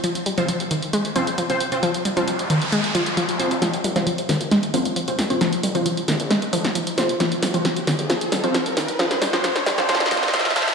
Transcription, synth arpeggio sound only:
X:1
M:4/4
L:1/16
Q:1/4=134
K:Fm
V:1 name="Synth arpeggio sound" clef=bass
F, z G, F, F, z E, z A, z F, z F, z3 | F, z G, F, F, z E, z A, z F, z F, z3 | F, z G, F, F, z E, z A, z F, z F, z3 | F, z G, F, F, z E, z A, z F, z F, z3 |
F, z G, F, F, z E, z F, z G, F, F, z E, z | F, z G, F, F, z G, F, F, z F, z F, z F, z |]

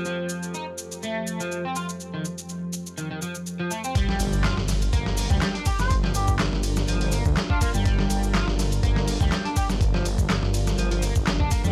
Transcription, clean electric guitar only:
X:1
M:4/4
L:1/16
Q:"Swing 16ths" 1/4=123
K:Gm
V:1 name="Clean electric guitar"
F,4 E z3 A,3 F,2 C F z | z E, z6 E, E, F, z2 F, A, C | G,4 F z3 B,3 G,2 D G z | z F, z6 F, F, B, z2 D B, G, |
G,4 F z3 B,3 G,2 D G z | z F, z6 F, F, B, z2 D B, G, |]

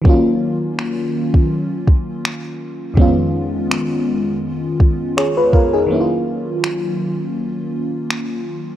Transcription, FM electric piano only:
X:1
M:4/4
L:1/16
Q:"Swing 16ths" 1/4=82
K:Ebm
V:1 name="FM electric piano"
z16 | z12 [Ad] [Fc] [FB] [EA]- | [EA] z12 z3 |]
V:2 name="FM electric piano"
[E,G,B,DF]16 | [F,,E,A,CDF]16 | [E,G,B,D_F=F]16 |]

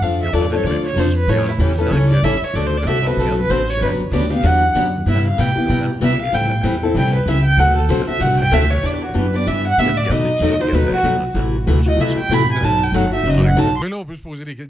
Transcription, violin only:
X:1
M:4/4
L:1/8
Q:"Swing" 1/4=191
K:Dmix
V:1 name="Violin"
=f e d ^c d c =c B | ^c E G B c d e c | (3d c d e B A B c ^c | B z d =f ^f2 z2 |
e =f g2 z2 e f | g2 z2 g B e g | f A c e f g e ^c | [K:Em] d F B d e f e d |
^d3 c B F z2 | z3 ^d e g b ^g | a g f e ^d f a c' |]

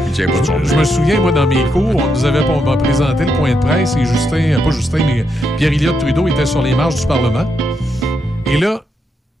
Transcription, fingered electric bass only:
X:1
M:4/4
L:1/8
Q:1/4=139
K:Am
V:1 name="Fingered electric bass" clef=bass
F,,,2 C,,2 B,,, A,,, F,,, B,,, | C,,2 A,,,2 G,,, B,,, A,,, ^F,,, | G,,,2 A,,,2 G,,, B,,, E,,, ^G,,, | A,,,2 C,,2 D,, C,, B,,,2 |
F,,,2 A,,,2 B,,, C,, A,,, B,,, |]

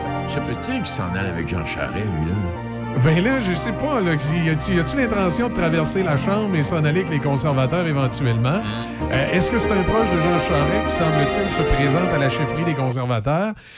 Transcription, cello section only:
X:1
M:2/4
L:1/16
Q:1/4=121
K:Bb
V:1 name="Cello section"
F,,4 F,,4 | B,,8 | A,,4 B,,4 | C,8 |
=B,,4 C,4 | E,,8 | F,,4 G,,4 | E,,4 F,,4 |
B,,6 z2 | [K:Eb] E F2 G B A2 G | E2 F2 G2 E2 | F G2 A B =A2 G |
F4 z4 |]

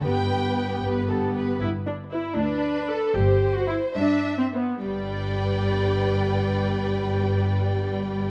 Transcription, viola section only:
X:1
M:6/8
L:1/16
Q:3/8=72
K:G
V:1 name="Viola section"
[B,G]2 [B,G]6 [B,G]4 | E2 D2 E2 D4 A2 | G3 F E2 D3 C B,2 | G,12- |
G,12 |]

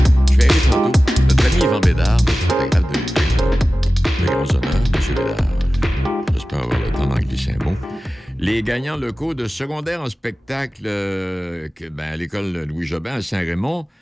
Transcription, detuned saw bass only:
X:1
M:4/4
L:1/16
Q:"Swing 16ths" 1/4=135
K:Bbdor
V:1 name="Detuned saw bass" clef=bass
C,,4 z C,, z4 C,,3 F,,, z2 | B,,,4- B,,, F,, z6 z B,,, F,,,2- | F,,,4 z F,, z4 F,,,3 B,,, z2 | F,,,4- F,,, C,, z6 z F,,, C,,2- |
C,,4 z C,, z4 C,,3 F,,, z2 | B,,,4- B,,, F,, z6 z B,,, F,,,2- | F,,,4 z F,, z4 B,,,6 |]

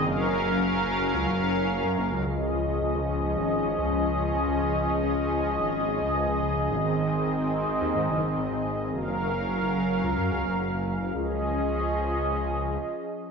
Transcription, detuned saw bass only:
X:1
M:4/4
L:1/16
Q:1/4=108
K:Db
V:1 name="Detuned saw bass" clef=bass
G,,, G,,, G,,, G,,, G,,, G,,, G,,, G,,, D,, G,,, G,,, G,,, G,,, G,, G,,, D,, | D,, D,, D,, D,, D,, D,, D,, D,, A,,, A,,, A,,, D,, D,, D,, D,, D,, | D,, D,, D,, D,, D,, D,, D,, D,, A,,, A,,, A,,, D,, D,, D,, D,, D,, | A,,, A,,, A,,, A,,, A,,, A,,, A,,, A,,, E,, A,, G,,, A,,, A,,, A,,, A,,, A,,, |
G,,, G,,, G,,, G,,, G,,, G,,, G,,, G,,, D,, G,, D,, G,,, G,,, G,,, G,,, G,,, | D,,12 z4 |]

